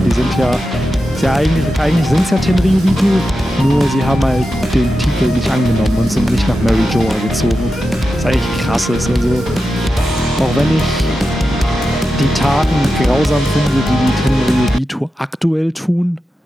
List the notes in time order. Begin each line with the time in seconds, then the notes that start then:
0.10 D#1 D#2 A#2, kick, open hi-hat
0.20 A#1 A#2 F3
0.31 D#1 D#2 A#2 G5, open hi-hat
0.41 D#1 D#2 A#2 F5
0.51 D#1 D#2 A#2, snare, open hi-hat
0.62 muted fingered electric bass stroke, muted distorted electric guitar stroke
0.72 D#1 D#2 A#2 D#5, open hi-hat
0.83 D#1 D#2 A#2
0.93 D#1 D#2 A#2 C5, kick, open hi-hat
1.15 A#4, open hi-hat
1.24 D#1 D#2 A#2
1.35 D#5, snare, open hi-hat
1.45 F#1 F#2 C#3, kick
1.55 D#1 D#2 A#2, open hi-hat
1.65 D#5
1.75 D#1 D#2 A#2 G5, kick, open hi-hat
1.85 A#1 A#2 F3
1.95 D#1 D#2 A#2 G5, open hi-hat
2.04 D#1 D#2 A#2
2.15 D#1 D#2 A#2, snare, open hi-hat
2.25 muted distorted electric guitar stroke, muted fingered electric bass stroke
2.37 D#1 D#2 A#2 F5, open hi-hat
2.46 D#1 D#2 A#2
2.57 D#1 D#2 A#2, kick, open hi-hat
2.79 open hi-hat
2.88 D#1 D#2 A#2
2.97 A#1 A#2 F3 A#3, snare, open hi-hat
3.19 open hi-hat
3.28 D#1 D#2 A#2, kick
3.38 D#1 D#2 A#2, kick, open hi-hat
3.50 A#1 A#2 F3
3.59 D#1 D#2 A#2 A#5, open hi-hat
3.70 D#1 D#2 A#2 A#5
3.81 D#1 D#2 A#2, snare, open hi-hat
3.90 muted distorted electric guitar stroke, muted fingered electric bass stroke
3.99 D#1 D#2 A#2 G5, open hi-hat
4.10 D#1 D#2 A#2
4.21 D#1 D#2 A#2 G5, kick, open hi-hat
4.42 F5, open hi-hat
4.51 D#1 D#2 A#2
4.62 D#5, snare, open hi-hat
4.70 F#1 F#2 C#3, kick
4.81 D#1 D#2 A#2 D#5, open hi-hat
5.02 D#1 D#2 A#2, kick, open hi-hat
5.12 A#1 A#2 F3
5.23 D#1 D#2 A#2, open hi-hat
5.35 D#1 D#2 A#2
5.43 D#1 D#2 A#2, snare, open hi-hat
5.54 muted fingered electric bass stroke, muted distorted electric guitar stroke
5.65 D#1 D#2 A#2, open hi-hat
5.75 D#1 D#2 A#2
5.85 D#1 D#2 A#2, kick, open hi-hat
6.07 open hi-hat
6.16 D#1 D#2 A#2
6.27 snare, open hi-hat
6.38 F#1 F#2 C#3, kick
6.47 D#1 D#2 A#2, open hi-hat
6.68 D#1 D#2 A#2, kick, open hi-hat
6.77 A#1 A#2 F3
6.88 D#1 D#2 A#2 G5, open hi-hat
6.99 D#1 D#2 A#2 F5
7.08 D#1 D#2 A#2, snare, open hi-hat
7.18 muted fingered electric bass stroke, muted distorted electric guitar stroke
7.28 D#1 D#2 A#2 D#5, snare, open hi-hat
7.38 D#1 D#2 A#2
7.51 D#1 D#2 A#2, kick, open hi-hat
7.72 C5, open hi-hat
7.80 D#1 D#2 A#2
7.92 snare, open hi-hat
8.02 F#1 F#2 C#3, kick
8.13 D#1 D#2 A#2, open hi-hat
8.33 D#1 D#2 A#2 A#4, kick, open hi-hat
8.43 A#1 A#2 F3
8.52 D#1 D#2 A#2, open hi-hat
8.64 D#1 D#2 A#2
8.74 D#1 D#2 A#2, snare, open hi-hat
8.84 muted distorted electric guitar stroke, muted fingered electric bass stroke
8.94 D#1 D#2 A#2, open hi-hat
9.06 D#1 D#2 A#2
9.15 D#1 D#2 A#2, kick, open hi-hat
9.36 open hi-hat
9.46 D#1 D#2 A#2
9.56 A#1 A#2 F3 A#3, snare, open hi-hat
9.76 open hi-hat
9.87 D#1 D#2 A#2, kick
9.97 D#1 D#2 A#2 D#3 D#5, kick, crash
10.17 D#1, ride
10.38 D#1, snare, ride
10.58 D#1, ride
10.79 D#1 D#2 A#2 D#3 D#5, ride
11.00 D#2, kick, ride
11.10 F5
11.20 D#1, snare, ride
11.41 C#2 F5, kick, ride
11.60 D#1 D#2 A#2 D#3, kick, ride
11.82 D#1, ride
11.94 D#5
12.02 D#1 D#5, snare, ride
12.22 D#1, ride
12.34 F5
12.41 D#1 D#2 A#2 D#3 G5, ride
12.63 D#2, kick, ride
12.83 D#1, snare, ride
13.04 A#1, kick, ride
13.23 G#1 G#2 D#3 G#3 D#5, kick, crash
13.45 G#1, ride
13.58 D#5
13.65 G#1 F5, snare, ride
13.86 G#1 G5, ride
14.05 G#1 G#2 D#3 G#3 G#5, ride
14.27 G#2 G#5, kick, ride
14.46 G#1, snare, ride
14.68 F1 F5, kick, ride